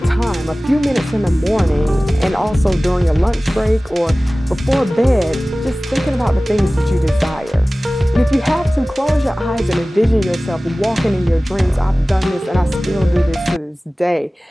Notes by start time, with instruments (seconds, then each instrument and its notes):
Already playing: tine electric piano C3 A3 C4
0.02 upright bass A#1, tine electric piano F4, kick
0.22 ride
0.34 ride
0.64 tine electric piano D4, snare
0.83 ride
0.96 upright bass C2, snare, hi-hat pedal, ride
1.27 upright bass G1, tine electric piano D#4, kick
1.46 ride
1.58 upright bass F1, tine electric piano D#3 G3 A3 D4 F4, kick, ride
1.88 tine electric piano G4
2.08 upright bass G1, tine electric piano A4, kick, ride
2.22 snare, hi-hat pedal, ride
2.42 snare
2.52 upright bass F1, tine electric piano D#3 G3 A3 D4, kick
2.72 ride
2.84 ride
3.01 kick
3.16 kick, snare
3.33 ride
3.46 snare, hi-hat pedal, ride
3.66 kick
3.96 ride
4.09 upright bass A#1, tine electric piano D3 A3 C4, kick, ride
4.58 upright bass C2, ride
4.71 tine electric piano A4, snare, hi-hat pedal, ride
4.91 tine electric piano A#4, snare
5.03 upright bass A#1, tine electric piano G4, kick
5.22 ride
5.33 tine electric piano D3 A3 C4 A4, ride
5.53 tine electric piano A#4
5.65 tine electric piano A4, snare
5.83 ride
5.95 upright bass C2, tine electric piano C5, snare, hi-hat pedal, ride
6.27 upright bass A#1, tine electric piano A#4, kick
6.46 tine electric piano A4, ride
6.58 upright bass C2, tine electric piano D#3 A#3 D4 G4, kick, ride
6.77 tine electric piano A#4, snare
7.08 upright bass D2, tine electric piano D5, kick, ride
7.20 snare, hi-hat pedal, ride
7.54 upright bass C2, kick
7.71 ride
7.83 tine electric piano A#4, ride
8.01 kick
8.15 tine electric piano D5, kick, snare
8.33 ride
8.46 tine electric piano D#5, snare, hi-hat pedal, ride
8.65 kick
8.78 tine electric piano C5
8.96 ride
9.08 upright bass A#1, tine electric piano D5, kick, ride
9.40 tine electric piano A#4
9.58 upright bass C2, tine electric piano F4, ride
9.71 snare, hi-hat pedal, ride
9.92 snare
10.02 upright bass A#1, tine electric piano D3 A3 C4, kick
10.22 ride
10.34 ride
10.67 snare
10.84 ride
10.96 upright bass C2, snare, hi-hat pedal, ride
11.27 upright bass G1, kick
11.47 ride
11.59 upright bass F1, kick, ride
12.09 kick, ride
12.22 tine electric piano G4, snare, hi-hat pedal, ride
12.42 tine electric piano A4, snare
12.53 upright bass F1, tine electric piano D#3 G3 A3 D4 C5, kick
12.72 tine electric piano A#4, ride
12.84 tine electric piano A4, ride
13.02 tine electric piano C5, kick
13.16 tine electric piano D5, kick, snare
13.34 tine electric piano F5, ride
13.46 snare, hi-hat pedal, ride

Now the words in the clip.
time, a few minutes in the morning, and also during your lunch break or before bed, just thinking about the things that you desire. And if you have to, close your eyes and envision yourself walking in your dreams. I've done this and I still do this to this day.